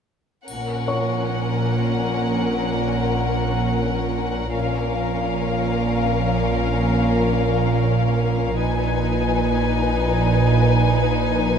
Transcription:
0.48 A#1 A#2 C#4 A#4 F#5, triangle
0.88 C#5 C#6
4.53 A#1 A#2 C#4 A#4 F5
8.59 A#1 A#2 D#4 B4 G#5

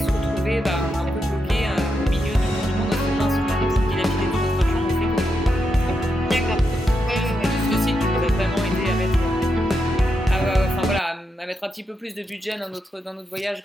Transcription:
Already playing: C#3 G#3 C#4 D#4 E4 B4 E5
0.07 C#2 G#3 C#4 E4 F#4 G#4, kick, closed hi-hat
0.23 muted clean electric guitar stroke
0.37 C#2 F#3, closed hi-hat
0.51 G#3
0.65 C#2 B3, snare, closed hi-hat
0.93 C#2 A5, muted clean electric guitar stroke, closed hi-hat
1.08 C#4
1.22 C#2 G#5, closed hi-hat
1.49 C#2 G#3 B3 C#4 E4 G#4 F#5, kick, closed hi-hat
1.78 C#2 G#5, muted clean electric guitar stroke, snare, closed hi-hat
2.06 C#2 B3 C#5, kick, open hi-hat
2.21 G#3
2.34 F#1 F#2 C#3 F#3 G#3 A3 C#4 F#4 C#5 G#5, kick, crash
2.49 muted clean electric guitar stroke
2.63 F#1 C#3 F#3 A3, closed hi-hat
2.77 G#3
2.92 F#1 C#4, snare, closed hi-hat, tambourine
3.19 F#1 F#3 A3 C#4 G#4 A4, closed hi-hat
3.45 F#1 F#2, muted clean electric guitar stroke, closed hi-hat
3.50 C#3 F#3 F#4
3.61 F#3 A3 B3 C#4 G#4 A4
3.76 F#1 A3, kick, closed hi-hat
3.93 E4
4.04 F#1, muted clean electric guitar stroke, snare, closed hi-hat, tambourine
4.19 G#3
4.33 F#1 A3 F#4, open hi-hat
4.60 E1 E2 B2 E3 F#3 B3 E4 F4 B4 E5 B5, kick, closed hi-hat
4.68 F#4
4.76 muted clean electric guitar stroke
4.88 E1 B2 E3 B3, closed hi-hat
5.04 A3
5.18 E1 E4, snare, closed hi-hat, tambourine
5.46 E1 E3 F#3 B3 E4 F#4, kick, closed hi-hat
5.72 E1 E2, muted clean electric guitar stroke, kick, closed hi-hat
5.76 B2 E3
5.88 E3 F#3 B3 C#4 E4 F#4
6.02 E1 B3, closed hi-hat
6.31 E1 A3, snare, closed hi-hat, tambourine
6.59 E1, muted clean electric guitar stroke, kick, open hi-hat
6.73 B3
6.86 A1 A2 E3 A3 B3 E4 A4 B4, kick, closed hi-hat
7.02 muted clean electric guitar stroke
7.15 A1 E3 A3, closed hi-hat
7.30 F#3
7.44 A1 C#4, snare, closed hi-hat, tambourine
7.72 A1 E3 A3 B3 E4 A4, closed hi-hat
7.99 A1 A2 E3 F#4, muted clean electric guitar stroke, closed hi-hat
8.06 A3
8.14 E3 A3 B3 E4 G#4
8.29 A1 A3, kick, closed hi-hat
8.44 E4
8.57 A1, muted clean electric guitar stroke, snare, closed hi-hat, tambourine
8.71 F#3
8.85 A1 A3 F#4, open hi-hat
9.13 E1 E2 B2 E3 F#3 B3 E4 F#4, kick, closed hi-hat
9.28 muted clean electric guitar stroke
9.41 E1 B2 E3 B3, closed hi-hat
9.57 A3
9.71 E1 E4, snare, closed hi-hat, tambourine
9.98 E1 E3 F#3 B3 E4 F#4, kick, closed hi-hat
10.25 E1 E2, muted clean electric guitar stroke, kick, closed hi-hat
10.29 B2 E3
10.41 E3 F#3 B3 C#4 E4 F#4
10.55 E1 B3, kick, closed hi-hat
10.83 E1 A3, snare, closed hi-hat, tambourine

